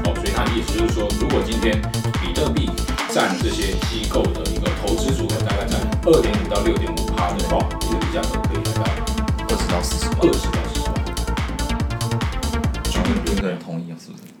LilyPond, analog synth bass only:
\new Staff \with { instrumentName = "Analog synth bass" } { \clef bass \time 4/4 \key a \phrygian \tempo 4 = 143 r16 bes,,16 bes,,16 bes,,16 r16 bes,,16 bes,,16 bes,,16 r16 bes,,16 bes,,16 bes,,16 r16 bes,,16 bes,,16 bes,,16 | r16 bes,16 bes,16 bes,16 r16 f,,16 d,16 d,16 r16 bes,,16 bes,,16 bes,,16 r4 | r16 a,,16 a,,16 a,,16 r16 a,,16 a,,16 a,,16 r16 a,,16 a,,16 a,,16 r16 a,,16 a,,16 a,,16 | r16 a,16 a,16 a,16 r16 g,,16 c,16 c,16 r16 a,,16 a,,16 a,,16 r16 a,,16 a,,16 a,,16 |
r16 a,,16 a,,16 a,,16 r16 a,,16 a,,16 a,,16 r16 a,,16 a,,16 a,,16 r16 a,,16 a,,16 a,,16 | r16 a,16 a,16 a,16 r16 g,,16 c,16 c,16 r16 a,,16 a,,16 a,,16 r16 c,16 c,16 c,16 | r16 bes,,16 bes,,16 bes,,16 r16 bes,,16 bes,,16 bes,,16 r16 bes,,16 bes,,16 bes,,16 r16 bes,,16 bes,,16 bes,,16 | r16 bes,16 bes,16 bes,16 r16 f,,16 d,16 d,16 r16 bes,,16 bes,,16 bes,,16 r16 bes,,16 bes,,16 bes,,16 | }